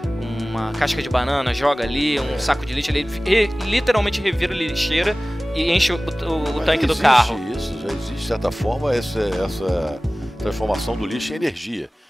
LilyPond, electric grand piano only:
\new Staff \with { instrumentName = "Electric grand piano" } { \time 4/4 \key a \major \tempo 4 = 84 <a d' e' fis' b'>2~ <a d' e' fis' b'>8 <a d' e' fis' b'>4 r8 | <a cis' e' cis''>2~ <a cis' e' cis''>8 <a cis' e' a' cis''>4. | <a cis' e' cis''>2~ <a cis' e' cis''>8 <a cis' e' gis' cis''>4. | <d a e' fis' cis''>2~ <d a e' fis' cis''>8 <d a e' fis' cis''>4 r8 | }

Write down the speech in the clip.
uma casca de banana, joga ali, é. um saco de lixo, ele literalmente revira lixeira e enche o, o, o tanque do carro. Isso, já existe, de certa forma, essa, essa transformação do lixo em energia.